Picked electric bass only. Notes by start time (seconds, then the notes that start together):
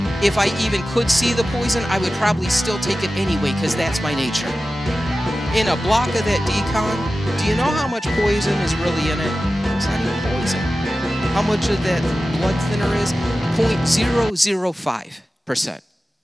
0.06 E1
0.26 F#1
0.67 C2
1.06 E1
1.46 F#1
1.65 E1
2.06 G1
2.27 E1
2.47 B1
2.87 G1
3.27 G1
3.69 E1
3.87 A1
4.50 D2
4.88 E1
5.08 B1
5.30 D2
5.47 E1
5.87 F#1
6.27 G1
6.67 E1
7.06 G1
7.47 E1
7.69 E1
8.06 E1
8.26 B1
8.49 D2
8.66 E1
9.06 F#1
9.44 G1
9.85 E1
10.24 G1
10.45 F#1
10.64 E1
10.84 C2
11.24 E1
11.64 B1
11.85 C2
12.03 D2
12.43 B1
12.83 G1
13.24 A1
13.63 C2
13.82 E2
14.02 C2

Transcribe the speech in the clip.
if I even could see the poison, I would probably still take it anyway because that's my nature. In a block of that d-CON, do you know how much poison is really in it? And it's not even poison. How much of that blood thinner is? 0.005%